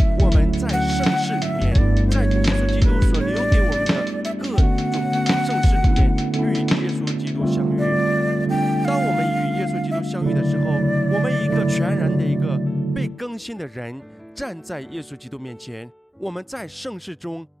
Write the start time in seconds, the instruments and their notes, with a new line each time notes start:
Already playing: tine electric piano D3 F#3 A3 C#4 E4, flute E5
0.00 upright bass D2
0.18 tine electric piano D3 F#3 A3 C#4, kick, closed hi-hat
0.23 tine electric piano E4
0.32 kick, closed hi-hat
0.53 closed hi-hat
0.69 tine electric piano D3 F#3 A3, flute F#5, closed hi-hat
0.74 tine electric piano C#4 F#4
0.90 closed hi-hat
1.03 snare, closed hi-hat
1.24 closed hi-hat
1.42 flute E5, closed hi-hat
1.61 upright bass F#1, closed hi-hat
1.72 tine electric piano G3, flute C#5, closed hi-hat
1.76 upright bass G1, tine electric piano A3 B3 D4, flute D5, kick
1.80 tine electric piano E4
1.97 closed hi-hat
2.07 flute C5
2.12 flute C#5, closed hi-hat
2.30 tine electric piano G3 A3 B3 D4, closed hi-hat
2.35 tine electric piano F#4
2.44 flute C#5, snare, closed hi-hat
2.69 closed hi-hat
2.82 upright bass A1, tine electric piano G3 A3 B3 D4, flute B4, kick, closed hi-hat
2.87 tine electric piano G4
3.02 kick, closed hi-hat
3.14 closed hi-hat
3.18 flute D5
3.36 closed hi-hat
3.52 kick, closed hi-hat
3.72 closed hi-hat
3.86 snare, closed hi-hat
4.07 closed hi-hat
4.25 flute E5, closed hi-hat
4.44 closed hi-hat
4.53 flute G5
4.58 tine electric piano D3 A3 B3 C#4, flute F#5, kick, closed hi-hat
4.63 tine electric piano F#4
4.78 closed hi-hat
4.94 closed hi-hat
5.11 tine electric piano D3 A3 B3 C#4, closed hi-hat
5.17 tine electric piano F#4
5.26 snare, closed hi-hat
5.50 closed hi-hat
5.63 kick, closed hi-hat
5.83 tine electric piano D3 A3 B3 C#4, kick, closed hi-hat
5.88 tine electric piano E4
5.96 kick, closed hi-hat
6.18 closed hi-hat
6.34 tine electric piano D3 A3 B3, closed hi-hat
6.38 tine electric piano C#4 E4
6.55 closed hi-hat
6.68 snare, closed hi-hat
6.89 closed hi-hat
7.07 closed hi-hat
7.27 closed hi-hat
7.39 tine electric piano D3 G3 A3 C4
7.44 tine electric piano F4
7.79 flute D5
7.95 tine electric piano D3 G3 A3 C4
8.00 tine electric piano F4
8.46 tine electric piano D3 G3 A3, flute G5
8.50 tine electric piano C4 D4
8.85 flute F5
9.91 flute E5
10.21 tine electric piano C#3 D3 F#3 A3, flute D5
10.26 tine electric piano E4
10.78 tine electric piano C#3 D3 F#3 A3
10.83 tine electric piano E4
11.48 tine electric piano C#3 D3 F#3 A3
11.52 tine electric piano E4
11.98 tine electric piano D3 F#3 A3
12.02 tine electric piano C#3 F#4